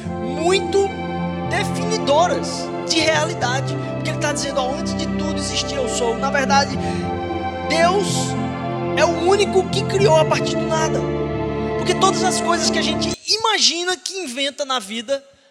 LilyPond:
<<
  \new Staff \with { instrumentName = "Violin section" } { \time 4/4 \key f \major \tempo 4 = 73 g''2 f''2 | e''4 d''8 e''2~ e''8 | g''2 f''2 | e''4 d''8 e''2~ e''8 | }
  \new Staff \with { instrumentName = "Harp" } { \time 4/4 \key f \major \tuplet 3/2 { f8 f'8 c''8 a''8 f''8 c''8 c'8 f'8 c''8 a''8 f''8 c''8 } | \tuplet 3/2 { c8 c'8 g'8 d''8 c''8 g'8 g8 c'8 g'8 d''8 c''8 g'8 } | \tuplet 3/2 { f8 f'8 c''8 a''4 c''8 c'8 f'8 c''8 a''4 c''8 } | \tuplet 3/2 { d8 d'8 a'8~ a'8 d''8 a'8 a8 d'8 a'8~ a'8 d''8 a'8 } | }
  \new Staff \with { instrumentName = "Viola section" } { \time 4/4 \key f \major c''8 bes8 c''8 d''4. c''8 a'8 | g'8 e'4. g'8 a'8 g'4 | a'8 c''4. d''8 c''8 bes8 a'8~ | a'2. g'8 f'8 | }
  \new Staff \with { instrumentName = "Violin section" } { \time 4/4 \key f \major <a' c''>1 | <g' d''>1 | <f' a'>1 | <f' a'>1 | }
  \new Staff \with { instrumentName = "Grand piano" } { \time 4/4 \key f \major \tuplet 3/2 { f,8 f'8 e'8 f'8 f8 c8 f8 f'8 e'8 f'8 f8 c8 } | \tuplet 3/2 { c,8 d'8 c'8 d'8 g8 g,8 g8 d'8 c'8 d'8 g8 g,8 } | \tuplet 3/2 { f,8 f'8 e'8 f'8 a8 c8 a8 f'8 e'8 f'8 a8 c8 } | \tuplet 3/2 { d,8 f'8 e'8 f'8 a8 a,8 a8 f'8 e'8 f'8 a8 a,8 } | }
  \new Staff \with { instrumentName = "Cello section" } { \clef bass \time 4/4 \key f \major f,1 | c,1 | f,1 | d,1 | }
>>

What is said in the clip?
muito definidoras de realidade. Porque ele está dizendo, ó, antes de tudo existia eu sou. Na verdade, Deus é o único que criou a partir do nada. Porque todas as coisas que a gente imagina que inventa na vida,